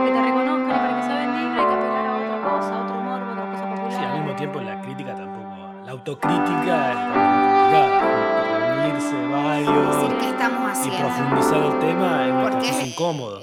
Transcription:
0.00 0.73 E2 soft
0.00 0.72 C4 medium
0.00 0.66 G4 soft
0.00 0.66 C5 soft
0.00 0.66 C6 soft
0.70 1.55 D2 soft
0.70 1.60 B3 medium
1.58 2.50 A3 medium
1.58 2.45 F#4 soft
1.58 2.44 D5 soft
1.58 2.46 C6 soft
2.43 6.16 G2 soft
2.43 6.17 G4 soft
2.43 6.17 D5 soft
2.43 6.18 B5 soft
2.49 5.77 G3 soft
6.23 7.13 G2 soft
6.23 7.16 B3 medium
6.23 7.13 B3 soft
6.23 7.13 D4 soft
6.23 7.13 G4 soft
7.15 7.99 G2 soft
7.15 7.99 B3 soft
7.15 7.99 D4 soft
7.15 8.02 G4 medium
7.15 7.99 G4 soft
8.00 9.64 G2 soft
8.00 9.64 A3 soft
8.00 9.64 C4 soft
8.00 8.86 E4 medium
8.00 9.64 E4 soft
8.84 9.68 D4 medium
9.67 11.28 G2 soft
9.67 11.28 F#3 soft
9.67 11.28 A3 soft
9.67 10.90 C4 medium
9.67 11.28 D4 soft
10.91 11.33 B3 medium
11.31 12.85 G2 soft
11.31 12.85 F#3 soft
11.31 12.85 A3 soft
11.31 12.85 C4 medium
11.31 12.85 D4 soft

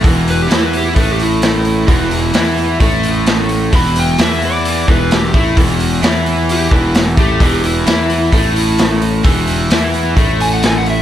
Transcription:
0.03 0.47 E1 medium
0.03 0.49 E2 loud
0.03 0.48 E3 loud
0.03 kick loud
0.03 open hi-hat medium
0.27 0.40 B4 medium
0.27 open hi-hat medium
0.42 0.52 G4 medium
0.49 0.93 E2 medium
0.49 0.95 E3 medium
0.49 0.96 E4 medium
0.49 snare loud
0.49 open hi-hat medium
0.54 0.63 E4 medium
0.65 0.75 B4 medium
0.73 0.87 G4 medium
0.73 open hi-hat medium
0.88 0.98 E4 medium
0.96 1.85 A1 medium
0.96 1.88 A2 medium
0.96 1.88 A3 loud
0.96 1.09 B4 medium
0.96 kick medium
0.96 open hi-hat medium
1.12 1.21 G4 medium
1.20 1.43 E4 medium
1.20 open hi-hat soft
1.42 2.78 E4 medium
1.42 snare loud
1.42 open hi-hat medium
1.65 open hi-hat medium
1.88 2.31 E1 medium
1.88 2.34 E2 loud
1.88 2.33 E3 loud
1.88 kick loud
1.88 open hi-hat medium
2.11 open hi-hat medium
2.34 2.77 E2 medium
2.34 2.80 E3 medium
2.34 2.80 E4 medium
2.34 snare loud
2.34 open hi-hat medium
2.57 open hi-hat soft
2.80 3.69 A1 medium
2.80 3.72 A2 loud
2.80 3.72 A3 loud
2.80 kick medium
2.80 open hi-hat medium
3.03 open hi-hat soft
3.26 snare loud
3.26 open hi-hat medium
3.49 open hi-hat medium
3.73 4.16 E1 medium
3.73 4.18 E2 medium
3.73 4.17 E3 loud
3.73 3.96 B5 loud
3.73 kick loud
3.73 open hi-hat medium
3.96 4.20 G5 medium
3.96 open hi-hat medium
4.18 4.84 E2 medium
4.18 4.87 E3 medium
4.18 4.87 E4 medium
4.18 4.43 E5 medium
4.18 snare loud
4.18 open hi-hat medium
4.42 4.88 D5 medium
4.42 open hi-hat medium
4.65 open hi-hat medium
4.88 5.31 E1 medium
4.88 5.33 E2 medium
4.88 5.33 E3 medium
4.88 5.12 B4 medium
4.88 kick loud
4.88 open hi-hat soft
5.11 5.35 G4 medium
5.11 snare loud
5.11 open hi-hat medium
5.34 5.55 A1 medium
5.34 5.56 A2 medium
5.34 5.56 A3 loud
5.34 5.58 E4 medium
5.34 kick loud
5.34 open hi-hat medium
5.56 6.00 E1 medium
5.56 6.02 E2 loud
5.56 6.01 E3 loud
5.56 kick loud
5.56 open hi-hat medium
5.80 open hi-hat medium
6.02 6.67 E2 medium
6.02 6.70 E3 medium
6.02 6.71 E4 medium
6.02 snare loud
6.02 open hi-hat medium
6.26 open hi-hat soft
6.49 6.72 G4 medium
6.49 open hi-hat medium
6.71 7.14 E1 medium
6.71 7.17 E2 medium
6.71 7.17 E3 medium
6.71 6.95 E4 medium
6.71 kick medium
6.71 open hi-hat soft
6.95 snare loud
6.95 open hi-hat medium
7.17 7.39 A1 medium
7.17 7.40 A2 medium
7.17 7.40 A3 loud
7.17 7.63 G4 medium
7.17 kick loud
7.17 open hi-hat medium
7.40 7.83 E1 medium
7.40 7.86 E2 medium
7.40 7.85 E3 loud
7.40 kick loud
7.40 open hi-hat medium
7.64 8.98 E4 medium
7.64 open hi-hat medium
7.86 8.29 E2 medium
7.86 8.32 E3 medium
7.86 8.32 E4 medium
7.86 snare loud
7.86 open hi-hat medium
8.10 open hi-hat medium
8.32 9.20 A1 medium
8.32 9.24 A2 medium
8.32 9.24 A3 medium
8.32 kick medium
8.32 open hi-hat medium
8.56 open hi-hat medium
8.78 snare loud
8.78 open hi-hat medium
9.02 open hi-hat medium
9.24 9.67 E1 medium
9.24 9.70 E2 medium
9.24 9.70 E3 loud
9.24 kick loud
9.24 open hi-hat medium
9.47 open hi-hat medium
9.70 10.13 E2 medium
9.70 10.16 E3 medium
9.70 10.16 E4 medium
9.70 snare loud
9.70 open hi-hat medium
9.94 open hi-hat medium
10.16 11.02 A1 medium
10.16 11.02 A2 medium
10.16 11.02 A3 loud
10.16 kick loud
10.16 open hi-hat medium
10.40 10.52 G#5 loud
10.40 open hi-hat medium
10.54 10.64 F#5 medium
10.63 10.75 G#5 medium
10.63 snare loud
10.63 open hi-hat medium
10.78 10.87 F#5 medium
10.86 10.99 E5 medium
10.86 open hi-hat medium

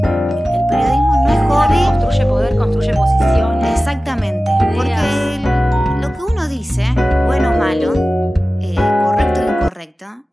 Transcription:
0.03 0.44 F2 medium
0.03 0.28 D3 medium
0.03 0.28 G3 medium
0.03 0.28 C4 medium
0.03 0.29 F4 medium
0.03 0.31 D5 medium
0.31 0.45 D#5 medium
0.45 0.85 A#1 medium
0.45 0.72 F5 medium
0.72 0.85 D3 medium
0.72 0.85 G3 medium
0.72 0.85 C4 medium
0.72 0.86 G#4 medium
0.72 0.86 G5 loud
0.86 1.27 C2 medium
0.86 1.14 G#5 loud
1.14 1.27 F5 loud
1.28 1.68 G#1 medium
1.28 1.52 F3 medium
1.28 1.53 A#3 medium
1.28 1.53 D#4 medium
1.28 1.53 G#4 medium
1.28 1.56 G5 medium
1.55 1.69 G#5 loud
1.69 2.09 F1 loud
1.69 1.94 D3 medium
1.69 1.94 G3 medium
1.69 1.94 C4 medium
1.69 1.95 F4 medium
1.69 1.84 G5 loud
1.86 1.98 F5 medium
2.00 2.12 D5 medium
2.10 2.50 G1 loud
2.10 2.39 C5 medium
2.39 2.53 G#4 medium
2.51 2.92 G#1 medium
2.51 2.80 A#4 medium
2.81 2.94 D#5 medium
2.93 3.34 C2 loud
2.93 3.22 G5 loud
3.20 3.60 D3 medium
3.20 3.60 G3 medium
3.20 3.60 C4 medium
3.20 3.60 F4 medium
3.20 3.35 E5 loud
3.35 3.75 D2 medium
3.35 3.75 F5 medium
3.62 3.75 F3 medium
3.62 3.75 A#3 medium
3.62 3.76 D#4 medium
3.62 3.76 G4 medium
3.76 4.17 D#2 medium
4.18 4.59 G2 loud
4.18 4.47 D#5 medium
4.46 4.60 G5 loud
4.60 5.01 F2 loud
4.60 4.85 F3 medium
4.60 4.85 A#3 medium
4.60 4.85 D#4 medium
4.60 4.86 G4 medium
5.01 5.42 G#1 medium
5.01 5.26 G#3 medium
5.01 5.27 C#4 medium
5.01 5.27 F#4 medium
5.01 5.27 B4 medium
5.43 5.84 B1 medium
5.43 6.07 G#3 medium
5.43 6.08 C#4 medium
5.43 6.08 F#4 medium
5.43 6.08 B4 medium
5.43 5.71 F#5 medium
5.72 5.80 A#5 medium
5.86 6.11 C#2 medium
6.14 muted upright bass stroke soft
6.28 6.68 D#2 medium
6.69 7.10 B1 medium
6.96 7.35 G#3 medium
6.96 7.35 C#4 medium
6.96 7.36 F#4 medium
6.96 7.37 F#4 medium
6.96 7.36 B4 medium
6.96 7.36 C#5 medium
6.96 7.36 D#5 medium
6.96 7.36 F#5 medium
7.11 7.51 C#2 medium
7.38 7.51 G#3 medium
7.38 7.51 C#4 medium
7.38 7.53 F4 medium
7.38 7.51 F#4 medium
7.38 7.52 B4 medium
7.38 7.53 F5 medium
7.52 7.93 D#2 medium
7.52 7.80 D#4 medium
7.52 7.79 A#4 medium
7.52 7.80 B4 medium
7.52 7.80 D#5 medium
7.80 7.94 C#4 medium
7.80 7.94 G#4 medium
7.80 7.94 A#4 medium
7.80 7.94 C#5 medium
7.95 8.35 F2 medium
7.95 8.22 F#4 medium
7.95 8.22 C#5 medium
7.95 8.22 D#5 medium
7.95 8.22 F#5 medium
8.35 8.76 F#2 medium
8.77 9.18 G#2 medium
8.77 9.02 G#3 medium
8.77 9.02 C#4 medium
8.77 9.02 F#4 medium
8.77 9.18 G#4 medium
8.77 9.03 B4 medium
8.77 9.18 C#5 medium
8.77 9.17 D#5 medium
8.77 9.17 G#5 loud
9.18 9.45 D#2 medium
9.18 9.44 A3 medium
9.18 9.44 D4 medium
9.18 9.47 F#4 medium
9.18 9.44 G4 medium
9.18 9.44 C5 medium
9.18 9.47 C#5 medium
9.18 9.46 D#5 medium
9.18 9.46 F#5 medium
9.46 9.68 G#3 medium
9.46 9.68 C#4 medium
9.46 9.61 F4 medium
9.46 9.68 F#4 medium
9.46 9.68 B4 medium
9.46 9.61 F5 medium
9.46 muted upright bass stroke soft
9.61 9.68 C#2 medium
9.61 9.68 D#4 medium
9.61 9.68 A#4 medium
9.61 9.68 B4 medium
9.61 9.68 D#5 medium

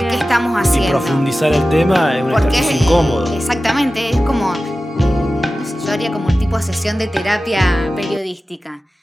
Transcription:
0.00 0.88 F2 loud
0.00 2.77 A#3 medium
0.00 0.22 G4 medium
0.00 2.77 G5 medium
0.00 2.77 D#6 medium
0.20 1.52 F4 loud
0.20 cross-stick loud
0.20 closed hi-hat medium
0.59 1.26 D#3 medium
0.59 1.27 G3 medium
0.59 1.28 A#3 medium
0.64 1.29 C4 medium
0.64 1.29 F4 medium
0.64 kick loud
0.64 shaker medium
1.07 closed hi-hat medium
1.48 1.90 D#2 loud
1.48 2.14 D#3 medium
1.48 2.15 G3 medium
1.48 2.16 A#3 medium
1.48 2.40 G4 loud
1.53 2.16 C4 medium
1.53 2.17 F4 loud
1.53 closed hi-hat medium
1.53 shaker medium
1.95 cross-stick loud
1.95 closed hi-hat medium
2.35 2.70 D#3 medium
2.35 2.71 G3 medium
2.35 2.72 A#3 medium
2.35 2.72 C4 medium
2.35 2.81 G#4 medium
2.35 kick loud
2.35 shaker soft
2.41 2.73 D4 medium
2.80 4.36 D#2 loud
2.80 3.71 D#3 loud
2.80 3.72 G#3 medium
2.80 3.72 A#3 medium
2.80 6.25 G#4 medium
2.80 6.25 F5 medium
2.80 6.25 C#6 medium
2.80 kick loud
2.80 closed hi-hat medium
2.84 3.73 C#4 medium
2.84 3.74 F4 loud
3.25 shaker medium
3.69 cross-stick loud
3.69 closed hi-hat soft
4.10 4.76 D#3 medium
4.10 4.76 G#3 medium
4.10 4.77 A#3 medium
4.10 kick loud
4.10 shaker medium
4.14 4.78 C#4 medium
4.14 4.78 G#4 medium
4.55 closed hi-hat medium
4.95 5.61 D#3 medium
4.95 5.62 G#3 medium
4.95 5.63 A#3 medium
4.99 5.39 C#2 medium
4.99 5.63 C#4 medium
4.99 5.64 F4 medium
4.99 kick medium
4.99 closed hi-hat medium
4.99 shaker medium
5.43 cross-stick loud
5.43 closed hi-hat medium
5.82 6.27 D#3 medium
5.82 6.27 G#3 medium
5.82 6.28 A#3 medium
5.82 shaker soft
5.86 6.29 C#4 medium
5.86 6.30 G#4 medium
6.29 7.83 F2 loud
6.29 8.18 A#4 medium
6.29 8.18 G5 medium
6.29 8.18 D#6 medium
6.29 kick loud
6.29 closed hi-hat medium
6.73 closed hi-hat medium
6.73 shaker medium
7.16 cross-stick loud
7.16 closed hi-hat medium
7.57 8.18 D#3 medium
7.57 8.18 G3 medium
7.57 8.18 A#3 medium
7.57 shaker medium
7.61 8.18 C4 medium
7.61 8.18 F4 medium
7.61 kick loud
8.03 closed hi-hat medium

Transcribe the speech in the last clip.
¿qué estamos haciendo? y profundizar el tema es un ejercicio incómodo. Exactamente, es como, eh, no sé, yo haría como un tipo de sesión de terapia periodística.